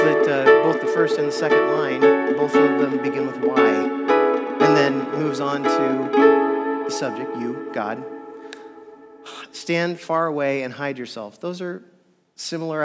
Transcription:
Already playing: E4 F#4 A4 D5
0.20 E4 A4
0.33 E4 A4
0.46 E4 F#4 A4 D5
0.72 E4 A4
0.85 E4 A4
0.97 E4 A4
1.11 E4 A4
1.37 E4 A4
1.50 E4 F#4 A4 D5
1.75 E4 A4
1.89 E4 A4
2.02 C#4 F#4 A4 C#5
2.27 C#4 A4
2.40 C#4 A4
2.53 C#4 F#4 A4 C#5
2.79 C#4 A4
2.91 C#4 A4
3.04 C#4 A4
3.18 C#4 A4
3.43 C#4 A4
3.56 C#4 F#4 A4 C#5
3.82 C#4 A4
4.08 D4 E4 G#4 B4
4.34 D4 G#4
4.47 D4 G#4
4.60 D4 E4 G#4 B4
4.86 D4 G#4
4.99 D4 G#4
5.13 D4 G#4
5.25 D4 G#4
5.51 D4 G#4
5.64 D4 E4 G#4 B4
5.90 D4 G#4
6.03 D4 G#4
6.13 C#4 G#4
6.19 E4 A4

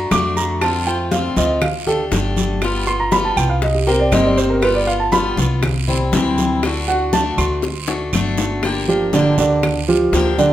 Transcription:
Already playing: A3 D4 F#4 A#5
0.11 F2 D3 A3 D4 F#4 D6, high bongo, low bongo, high conga, short guiro, claves
0.36 A#5, high bongo, high conga, short guiro
0.61 D3 A3 C4 F4 A5, high bongo, high conga, long guiro, claves
0.87 A3 C4 F4 G5, high conga
1.11 D3 A3 C4 F4 F5, high bongo, high conga, short guiro
1.36 D2 A3 C4 F4 D#5, high bongo, high conga, short guiro
1.62 F5, muted steel-string acoustic guitar stroke, high bongo, high conga, low conga, long guiro, claves
1.87 A3 D4 G4 A4, high bongo, high conga, low conga
2.11 G1 D3 A3 D4 G4, high bongo, low bongo, high conga, short guiro
2.37 high bongo, high conga, short guiro
2.62 G3 B3 F4, high bongo, long guiro, claves
2.87 B3 F4 C6, high bongo, high conga
3.00 A#5
3.11 G3 B3 F4 B5, high bongo, high conga, short guiro
3.25 A5
3.37 C2 B3 F4 G5, short guiro, claves
3.49 F5
3.62 D#5, muted steel-string acoustic guitar stroke, high bongo, high conga, long guiro
3.75 G4
3.87 A#3 C4 G4 A#4, high bongo, high conga
4.00 D5
4.11 G1 C3 D#3 A#3 C4 G4 D#5, high bongo, low bongo, high conga, short guiro, claves
4.25 D5
4.37 C5, high bongo, short guiro
4.50 A#4
4.62 G3 B3 F4 B4, high bongo, high conga, long guiro, claves
4.75 D5
4.87 B3 F4 F5, high conga
5.00 A5
5.12 G3 B3 F4 B5, high bongo, high conga, short guiro
5.37 C2 B3 F4, high bongo, high conga, short guiro
5.63 muted steel-string acoustic guitar stroke, high bongo, high conga, low conga, long guiro, claves
5.88 G3 C4 E4, high bongo, high conga, low conga
6.12 D2 C3 E3 G3 C4 E4, high bongo, low bongo, high conga, short guiro
6.38 high bongo, high conga, short guiro
6.63 D3 A3 D4 F#4, high bongo, long guiro, claves
6.88 A3 D4 F#4 F#5, high bongo, high conga
7.13 D3 A3 D4 F#4 A5, high bongo, high conga, short guiro
7.38 D2 A3 D4 F#4 C6, high conga, short guiro, claves
7.62 muted steel-string acoustic guitar stroke, high bongo, high conga, long guiro
7.88 A3 D4 F#4, low bongo, high conga
8.13 G1 D3 A3 D4 F#4, high conga, short guiro, claves
8.38 low bongo, high conga, short guiro
8.63 D3 F3 A#3 D4 G4, high bongo, high conga, long guiro, claves
8.88 F3 A#3 D4 F4 G4, high conga
9.13 D3 F3 A#3 D4 G4 D5, high bongo, high conga, short guiro
9.38 D2 D3 A#3 D4 G4 D5, high conga, short guiro
9.63 muted steel-string acoustic guitar stroke, high bongo, high conga, low conga, long guiro, claves
9.88 F3 F4 G4, high conga
10.13 D2 D3 F3 A#3 D4 G4, high bongo, low bongo, high conga, short guiro
10.38 D3 A#3 D4 G4 D5, high conga, short guiro

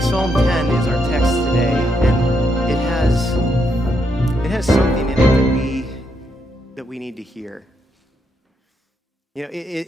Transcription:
Already playing: A#1 A#2 F3 A#3 C4 F4 C5 G5 G6
0.02 A#1 A#2 C4 C5
0.18 A#2 A#3 A#4, taiko rim
0.35 A#1 A#2 C4 C5 D5 D6, taiko
0.51 A#2 C4 C5
0.68 A#1 A#2 C4 C5 F5 F6, taiko
0.84 A#2 C4 C5, taiko mid
1.01 A#1 A#2 A#3 A#4
1.18 A#2 C4 C5, taiko
1.51 A#2 A#3 A#4, taiko mid
1.68 A#1 A#2 C4 C5
1.85 A#2 C4 C5
2.01 A#1 A#2 C4 C5 F5 F6, taiko
2.18 A#2 C4 C5, taiko mid
2.35 A#1 A#2 A#3 A#4
2.51 A#2 C4 C5
2.68 A#1 A#2 D4
2.84 A#2
3.01 A#1 A#2 C4, taiko
3.18 A#2
3.35 A#1 A#2 A#3, taiko
3.52 A#2, taiko mid
3.68 A#1 A#2 C4
3.84 A#2, taiko
4.03 D4
4.19 A#2, taiko mid
4.35 A#1 A#2 D#4
4.52 A#2
4.68 C2 G2 C3 E3 C4 E4 C5 C7, taiko, impact
5.17 C2 C3 E4 C5 C7, taiko

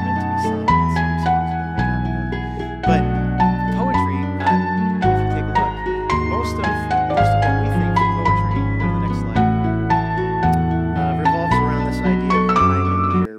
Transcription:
Already playing: F#2 B2 F#3 A3 D#4 A4 A5
0.16 D#4
0.43 A3 D#4 A4
0.68 E2 E3 G#4 B5
0.96 G#4 G#5
1.26 F#5
1.78 B1 G#5
2.05 E4
2.32 G#4
2.59 E4 G#4
2.83 B1 B2 F#3 A3 F#5
2.88 D4 A4
3.15 D4
3.40 F#3 A5
3.68 A4
3.94 F#2 B5
4.23 D4
4.40 G#5
4.46 F#3 A5
4.77 A3
5.02 G#1 G#2 F#4 F#5
5.30 D#4
5.55 G#3 A#5
5.86 F#4
6.10 D#2 C6
6.14 D#3
6.43 D#4
6.64 G#3 G#5
6.91 C4 F#5
7.10 D5
7.17 G#1 G#2 F5
7.21 G#4
7.42 G#5
7.47 C#4
7.74 F3
7.96 B5
8.01 G#4
8.25 G#1 G#2 B5
8.56 C#4
8.82 F3
9.10 B3
9.35 A1 A2 F#4 F#5
9.64 E4
9.90 E3 A5
10.17 F#4
10.43 E2 A2 F#5
10.71 E4
10.96 E3
11.24 C#4 A5
11.51 B1 B2 A4 B5
11.78 D4
12.04 F#3
12.30 A4 C#6
12.49 E6
12.56 D6
12.60 F#2
12.86 D4
13.13 F#3

